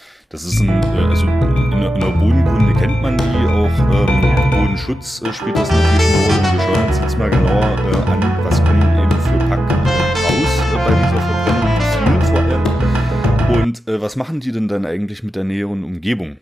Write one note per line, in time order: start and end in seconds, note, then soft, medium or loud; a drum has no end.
0.52 0.93 A1 medium
0.52 high conga soft
0.52 claves medium
0.68 0.92 E3 medium
0.68 0.92 E4 medium
0.68 0.92 E5 medium
0.68 high conga soft
0.83 high conga medium
0.96 1.38 E1 medium
0.96 1.22 G#3 medium
0.96 1.22 G#4 medium
0.96 1.22 B4 medium
0.96 high conga soft
1.12 high conga soft
1.12 claves medium
1.27 1.39 E3 medium
1.27 1.39 E4 medium
1.27 1.39 E5 medium
1.27 high conga soft
1.41 2.09 B1 medium
1.41 1.65 G#3 medium
1.41 1.66 G#4 medium
1.41 1.66 B4 medium
1.41 high conga medium
1.56 high conga medium
1.56 claves medium
1.72 1.96 D3 medium
1.72 1.96 D4 medium
1.72 1.96 D5 medium
1.72 high conga soft
1.86 high conga soft
2.00 2.25 F3 medium
2.00 2.25 F4 medium
2.00 2.25 A4 medium
2.00 high conga medium
2.00 claves medium
2.15 2.42 E2 medium
2.15 high conga soft
2.31 2.42 E3 medium
2.31 2.43 E4 medium
2.31 2.43 E5 medium
2.31 high conga soft
2.44 2.58 B1 medium
2.44 2.69 G#3 medium
2.44 2.70 G#4 medium
2.44 2.70 B4 medium
2.44 high conga soft
2.59 3.28 A1 medium
2.59 high conga medium
2.59 claves medium
2.75 2.99 A3 medium
2.75 2.99 A4 medium
2.75 3.00 C5 medium
2.75 high conga medium
2.89 high conga soft
2.89 claves medium
3.04 3.28 E3 medium
3.04 3.28 E4 medium
3.04 3.29 E5 medium
3.04 high conga soft
3.19 high conga loud
3.33 3.74 E1 medium
3.33 3.58 G#3 medium
3.33 3.58 G#4 medium
3.33 3.58 B4 medium
3.33 high conga soft
3.49 high conga soft
3.49 claves medium
3.63 3.76 E3 medium
3.63 3.76 E4 medium
3.63 3.76 E5 medium
3.63 high conga soft
3.78 4.05 B1 medium
3.78 4.03 G#3 medium
3.78 4.03 G#4 medium
3.78 4.03 B4 medium
3.78 high conga medium
3.92 high conga medium
3.92 claves medium
4.07 4.18 B1 medium
4.07 4.17 F4 medium
4.07 4.17 A4 medium
4.07 4.17 B4 medium
4.07 high conga medium
4.07 claves medium
4.22 4.33 B1 medium
4.22 4.32 F4 medium
4.22 4.32 A4 medium
4.22 4.32 B4 medium
4.22 high conga medium
4.22 claves medium
4.37 4.48 B1 medium
4.37 4.46 F4 medium
4.37 4.46 A4 medium
4.37 4.46 B4 medium
4.37 high conga medium
4.37 claves medium
4.51 4.62 B1 medium
4.51 4.62 F4 medium
4.51 4.61 A4 loud
4.51 4.62 B4 medium
4.51 high conga medium
4.51 claves loud
5.25 high bongo medium
5.25 high conga soft
5.25 high timbale medium
5.40 5.65 G3 medium
5.40 5.66 G4 medium
5.40 5.66 A4 medium
5.40 high bongo soft
5.40 high conga soft
5.40 high timbale medium
5.55 5.62 E4 medium
5.55 high bongo medium
5.55 high conga medium
5.55 low timbale soft
5.70 6.12 E2 medium
5.70 5.83 G3 medium
5.70 5.98 G4 loud
5.70 5.83 G4 medium
5.70 5.83 A4 medium
5.70 high conga soft
5.70 high timbale medium
5.84 5.98 E3 medium
5.84 5.98 E4 medium
5.84 5.98 E5 medium
5.84 high bongo medium
5.84 high conga soft
5.84 high timbale medium
5.99 6.25 G3 medium
5.99 6.25 G4 medium
5.99 6.27 A4 loud
5.99 6.25 A4 medium
5.99 high bongo soft
5.99 high conga soft
6.14 6.83 F#2 medium
6.14 high bongo medium
6.14 low bongo medium
6.14 high conga medium
6.14 high timbale medium
6.14 low timbale medium
6.29 6.42 F#3 medium
6.29 6.42 F#4 medium
6.29 6.36 G4 medium
6.29 6.43 F#5 medium
6.29 high bongo soft
6.29 high conga medium
6.29 high timbale medium
6.43 6.56 F#3 medium
6.43 6.50 F#4 medium
6.43 6.57 F#4 medium
6.43 6.57 F#5 medium
6.43 high bongo medium
6.43 high conga soft
6.43 high timbale medium
6.58 6.83 A#3 medium
6.58 6.86 E4 medium
6.58 6.83 A#4 medium
6.58 6.83 C#5 medium
6.58 high bongo soft
6.58 high conga soft
6.73 high bongo medium
6.73 high conga medium
6.73 high timbale medium
6.73 low timbale medium
6.88 7.30 C#2 medium
6.88 7.13 F#3 medium
6.88 7.13 F#4 medium
6.88 7.14 F#5 medium
6.88 high conga soft
6.88 high timbale medium
7.02 high bongo medium
7.02 high conga soft
7.02 high timbale medium
7.17 7.43 A#3 medium
7.17 7.43 A#4 medium
7.17 7.43 C#5 medium
7.17 high bongo soft
7.17 high conga soft
7.32 8.02 B1 medium
7.32 high bongo medium
7.32 low bongo medium
7.32 high conga medium
7.32 high timbale medium
7.32 low timbale medium
7.47 7.72 F#3 medium
7.47 7.72 F#4 medium
7.47 7.73 F#5 medium
7.47 high bongo soft
7.47 high conga medium
7.47 high timbale medium
7.62 high bongo medium
7.62 high conga soft
7.62 high timbale medium
7.77 8.02 A3 medium
7.77 8.02 A4 medium
7.77 8.02 B4 medium
7.77 high bongo soft
7.77 high conga soft
7.77 high timbale medium
7.92 high bongo medium
7.92 high conga medium
7.92 low timbale medium
8.07 8.48 F#2 medium
8.07 8.20 A3 medium
8.07 8.20 A4 medium
8.07 8.20 B4 medium
8.07 high conga soft
8.07 high timbale medium
8.22 8.35 F#3 medium
8.22 8.35 F#4 medium
8.22 8.35 F#5 medium
8.22 high bongo medium
8.22 high conga soft
8.22 high timbale medium
8.37 8.62 A3 medium
8.37 8.62 A4 medium
8.37 8.62 B4 medium
8.37 high bongo soft
8.37 high conga soft
8.50 9.19 E2 medium
8.50 high bongo medium
8.50 low bongo medium
8.50 high conga medium
8.50 high timbale medium
8.50 low timbale medium
8.66 8.79 E3 medium
8.66 8.79 E4 medium
8.66 8.79 E5 medium
8.66 high bongo soft
8.66 high conga medium
8.66 high timbale medium
8.81 8.94 E3 medium
8.81 8.95 E4 medium
8.81 8.95 E5 medium
8.81 high bongo medium
8.81 high conga soft
8.81 high timbale medium
8.96 9.21 G#3 medium
8.96 9.21 G#4 medium
8.96 9.21 B4 medium
8.96 high bongo soft
8.96 high conga soft
9.11 high bongo medium
9.11 high conga medium
9.11 high timbale medium
9.11 low timbale soft
9.25 9.67 B1 medium
9.25 9.50 E3 medium
9.25 9.50 E4 medium
9.25 9.51 E5 medium
9.25 high conga soft
9.25 high timbale medium
9.40 high bongo medium
9.40 high conga soft
9.40 high timbale medium
9.55 9.81 G#3 medium
9.55 9.81 G#4 medium
9.55 9.81 B4 medium
9.55 high bongo soft
9.55 high conga soft
9.69 10.38 F1 medium
9.69 high bongo medium
9.69 low bongo medium
9.69 high conga medium
9.69 high timbale medium
9.69 low timbale medium
9.85 10.10 F3 medium
9.85 10.10 F4 medium
9.85 10.13 C5 medium
9.85 10.11 F5 medium
9.85 high bongo soft
9.85 high conga medium
9.85 high timbale medium
10.00 high bongo medium
10.00 high conga soft
10.00 high timbale medium
10.14 10.40 A3 medium
10.14 10.56 A4 medium
10.14 10.40 A4 medium
10.14 10.40 C5 medium
10.14 high bongo soft
10.14 high conga soft
10.14 high timbale medium
10.29 high bongo medium
10.29 high conga medium
10.29 low timbale soft
10.44 10.85 C2 medium
10.44 10.56 A3 medium
10.44 10.57 A4 medium
10.44 10.57 C5 medium
10.44 high conga soft
10.44 high timbale medium
10.58 10.71 F3 medium
10.58 10.71 F4 medium
10.58 10.78 A4 medium
10.58 10.72 F5 medium
10.58 high bongo medium
10.58 high conga soft
10.58 high timbale medium
10.73 10.98 A3 medium
10.73 10.89 F4 medium
10.73 10.98 A4 medium
10.73 10.99 C5 medium
10.73 high bongo soft
10.73 high conga soft
10.88 11.57 F2 medium
10.88 11.10 F4 medium
10.88 high bongo medium
10.88 low bongo medium
10.88 high conga medium
10.88 high timbale medium
10.88 low timbale medium
11.02 11.15 F3 medium
11.02 11.16 F4 medium
11.02 11.16 F5 medium
11.02 high bongo soft
11.02 high conga medium
11.02 high timbale medium
11.11 11.20 G4 medium
11.17 11.30 F3 medium
11.17 11.65 F4 medium
11.17 11.30 F4 medium
11.17 11.31 F5 medium
11.17 high bongo medium
11.17 high conga soft
11.17 high timbale medium
11.32 11.57 A3 medium
11.32 11.57 A4 medium
11.32 11.58 C5 medium
11.32 high bongo soft
11.32 high conga soft
11.47 high bongo medium
11.47 high conga medium
11.47 high timbale medium
11.47 low timbale medium
11.62 12.03 A1 medium
11.62 11.86 F3 medium
11.62 11.77 E4 medium
11.62 11.86 F4 medium
11.62 11.87 F5 medium
11.62 high conga soft
11.62 high timbale medium
11.76 12.20 D4 medium
11.76 high bongo medium
11.76 high conga soft
11.76 high timbale medium
11.92 12.16 A3 medium
11.92 12.16 A4 medium
11.92 12.16 C5 medium
11.92 high bongo soft
11.92 high conga soft
12.06 12.75 E1 medium
12.06 high bongo medium
12.06 low bongo medium
12.06 high conga medium
12.06 high timbale medium
12.06 low timbale medium
12.21 12.46 E3 medium
12.21 12.46 E4 medium
12.21 12.46 E5 medium
12.21 high bongo soft
12.21 high conga medium
12.21 high timbale medium
12.36 high bongo medium
12.36 high conga soft
12.36 high timbale medium
12.50 12.76 G#3 medium
12.50 12.76 G#4 medium
12.50 12.76 B4 medium
12.50 high bongo soft
12.50 high conga soft
12.50 high timbale medium
12.65 high bongo medium
12.65 high conga medium
12.65 low timbale medium
12.79 13.21 B1 medium
12.79 12.93 G#3 medium
12.79 12.93 G#4 medium
12.79 12.94 B4 medium
12.79 high conga soft
12.79 high timbale medium
12.95 13.08 E3 medium
12.95 13.08 E4 medium
12.95 13.08 E5 medium
12.95 high bongo medium
12.95 high conga soft
12.95 high timbale medium
13.10 13.35 G#3 medium
13.10 13.35 G#4 medium
13.10 13.35 B4 medium
13.10 high bongo soft
13.10 high conga soft
13.24 13.65 A1 medium
13.24 high bongo medium
13.24 low bongo medium
13.24 high conga medium
13.24 high timbale medium
13.24 low timbale medium
13.39 13.52 E3 medium
13.39 13.52 E4 medium
13.39 13.52 E5 medium
13.39 high bongo soft
13.39 high conga medium
13.39 high timbale medium
13.54 13.65 E3 medium
13.54 13.65 E4 medium
13.54 13.65 E5 medium
13.54 high bongo medium
13.54 high conga soft
13.54 high timbale medium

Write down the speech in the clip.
das ist ein, äh, also in, in der Bodenkunde kennt man die, auch ähm, ja. Bodenschutz äh, spielt das natürlich eine Rolle und wir schauen uns jetzt mal genauer äh, an, was kommt eben für Pack äh, raus äh, bei dieser Verbrennung, wie viel vor allem. Und äh, was machen die denn dann eigentlich mit der näheren Umgebung?